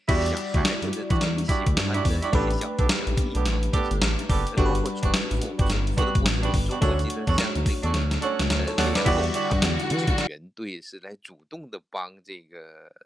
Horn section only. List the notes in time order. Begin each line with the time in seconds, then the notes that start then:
0.08 D4 E4 F#4 G4 D5
0.54 D4 E4 F#4 G4 D5
1.10 D4 E4 F#4 G4 D5
1.49 D4 E4 F#4 G4 D5
1.94 D4 E4 F#4 G4 D5
2.22 D4 E4 F#4 G4 D5
2.33 B3 D4 G4 A4 B4
2.78 B3 D4 G4 A4 B4
3.34 B3 D4 G4 A4 B4
3.73 B3 D4 G4 A4 B4
4.29 B3 D4 G4 A4 B4
4.57 B3 D4 F#4 G4 B4
5.03 B3 D4 F#4 G4 B4
5.59 B3 D4 F#4 G4 B4
5.97 B3 D4 F#4 G4 B4
6.43 B3 D4 F#4 G4 B4
6.71 B3 D4 F#4 G4 B4
6.81 C#4 D4 F#4 A4 C#5
7.27 C#4 D4 F#4 A4 C#5
7.83 C#4 D4 F#4 A4 C#5
8.22 C#4 D4 F#4 A4 C#5
8.78 C#4 D4 F#4 A4 C#5
9.06 D4 E4 F#4 G4 D5
9.34 D4 E4 F#4 G4 D5